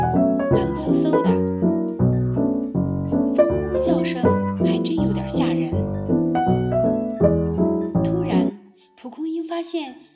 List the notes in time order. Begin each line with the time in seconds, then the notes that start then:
0.03 F#5
0.13 F#3 A3 B3 C#4 E5
0.39 C#5
0.50 C#2 B4
0.76 D#4
0.87 E3 B3 C#4 G4
1.13 B4
1.25 F#2 A#4
1.62 F#3 A#3 D4 E4
1.99 B1 B2
2.36 A3 B3 C#4 D4
2.75 F#1
3.11 A3 B3 C#4 D4
3.38 D5
3.49 D2
3.74 C5
3.85 F3 C4 D4 E4
4.23 G2 B4
4.60 F3 G3 A3 B3 E4
4.97 C2
5.34 E3 B3 C4 D4
5.72 G1
6.09 E3 B3 C4 D4
6.35 F#5
6.46 B1 B2
6.72 E5
6.83 A3 B3 D4
7.20 E2 G#3 D5
7.57 F#3 G#3 D4 E4
7.95 A1
8.32 F#3 A3 B3 C#4